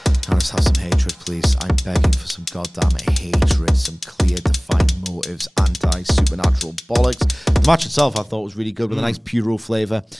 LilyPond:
\new DrumStaff \with { instrumentName = "Drums" } \drummode { \time 4/4 \tempo 4 = 174 <hh bd>16 hh16 hh16 bd16 hh8 <hh bd>16 <hh bd>16 hh8 <hh bd>8 hh8 hh8 | <hh bd>16 hh16 hh16 bd16 hh8 <hh bd>16 <hh bd>16 hh8 hh8 hh8 hh8 | <hh bd>16 hh16 hh16 bd16 hh8 <hh bd>16 <hh bd>16 <hh bd>8 <hh bd>8 hh8 hh8 | <hh bd>16 hh16 hh16 bd16 hh8 <hh bd>16 <hh bd>16 hh8 hh8 hh8 hh8 |
<hh bd>16 hh16 hh16 bd16 hh8 <hh bd>16 <hh bd>16 hh8 <hh bd>8 hh8 hh8 | <hh bd>16 hh16 hh16 bd16 hh8 <hh bd>16 <hh bd>16 hh8 hh8 hh8 hh8 | }